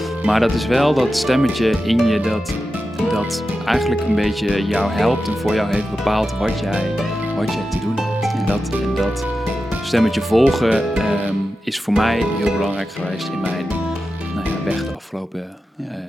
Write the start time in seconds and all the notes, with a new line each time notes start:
Already playing: E2 A4
0.00 C5, high bongo
0.24 A4, high bongo, high conga, claves
0.49 D2 E3 A3 C4 E4, high bongo, low bongo, high conga, short guiro
0.74 A3 C4 E4 F4 G4, high bongo, high conga, short guiro
0.98 D3 A3 D4 F4 A4, high bongo, high conga, long guiro, claves
1.24 D5, high bongo, high conga
1.48 D3 A3 D4 F4 D5, high bongo, high conga, short guiro, claves
1.73 F2 A4, high conga, short guiro
1.99 D5, muted steel-string acoustic guitar stroke, high bongo, high conga, long guiro
2.24 F4 C5, high bongo, high conga
2.48 E2 D3 A3 D4 F4, high bongo, low bongo, high conga, short guiro, claves
2.73 A3 D4 F4 E5, high bongo, high conga, short guiro
2.98 B2 E3 G#3 B3 E4 B4, high bongo, high conga, long guiro
3.24 high conga, claves
3.48 E3 G#3 B3 E4 G#4, high bongo, high conga, short guiro
3.56 A4
3.73 E2 G#4, high bongo, high conga, short guiro
3.98 E5, muted steel-string acoustic guitar stroke, high bongo, high conga, long guiro
4.23 D2 B4, high bongo, high conga, claves
4.48 E2 E3 G#3 B3 E4, high bongo, low bongo, high conga, short guiro
4.73 E3 G#3 B3 E4 A4, high bongo, short guiro
4.98 B2 E3 G3 B3 E4 B4, high bongo, high conga, long guiro, claves
5.23 B4, high bongo, high conga
5.48 E3 G3 B3 E4 E5, high bongo, high conga, short guiro, claves
5.73 B1 G4, high conga, short guiro
5.98 B4 E5, muted steel-string acoustic guitar stroke, high bongo, high conga, long guiro
6.23 E4 D5, high bongo, high conga
6.48 A1 E3 G3 B3 E4, high bongo, low bongo, high conga, short guiro, claves
6.73 E3 G3 B3 E4 C5, high bongo, high conga, short guiro
6.97 E3 A3 C4 E4 E5, high bongo, high conga, long guiro
7.23 high conga, claves
7.47 E3 A3 C4 E4 A5, high bongo, high conga, short guiro
7.72 A2, high bongo, high conga, short guiro
7.97 C5 A5, muted steel-string acoustic guitar stroke, high bongo, high conga, long guiro
8.22 A4 G5, high bongo, high conga, claves
8.47 B1 E3 A3 C4 E4, high bongo, low bongo, high conga, short guiro
8.72 A3 C4 D4 E4 G4, high bongo, high conga, short guiro
8.97 B2 D3 B3 D4 F4 B4, high bongo, high conga, long guiro, claves
9.22 B4, high bongo, high conga
9.47 D3 B3 D4 F4 E5, high bongo, high conga, short guiro, claves
9.72 F2 F4, high conga, short guiro
9.96 B4 D5, muted steel-string acoustic guitar stroke, high bongo, high conga, long guiro
10.21 D4, high bongo, high conga
10.46 E2 D3 B3 D4 F4 B4, high bongo, low bongo, high conga, short guiro, claves
10.71 D3 B3 D4 F4 G#4 E5, high bongo, high conga, short guiro
10.96 E2 G#3 B3 E4 G#4 B4 E5, low bongo, high conga, long guiro, claves
11.96 E2 G#3 B3 E4 G#4 B4 E5, low bongo, high conga, long guiro, claves
12.20 E2 G#3 B3 E4 G#4 B4 E5, low bongo, high conga, long guiro, claves
12.45 E2 G#3 B3 E4 G#4 B4 E5, low bongo, high conga, long guiro, claves
12.95 E3 G3 C4 E4, high bongo, high conga, long guiro, claves
13.21 G4, high bongo, high conga
13.45 E3 G3 C4 E4, high bongo, high conga, short guiro, claves
13.70 E2 E4, high conga, short guiro
13.95 A4, muted steel-string acoustic guitar stroke, high bongo, high conga, long guiro
14.19 G3 C4 E4 G4, high bongo, high conga
14.44 D2 E3 G3 C4 E4, high bongo, low bongo, high conga, short guiro, claves
14.69 G3 C4 E4 C5, high bongo, high conga, short guiro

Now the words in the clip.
Maar dat is wel dat stemmetje in je dat, dat eigenlijk een beetje jou helpt en voor jou heeft bepaald wat jij, wat jij te doen hebt. En, dat, en dat stemmetje volgen ehm, is voor mij heel belangrijk geweest in mijn nou ja, weg de afgelopen uh,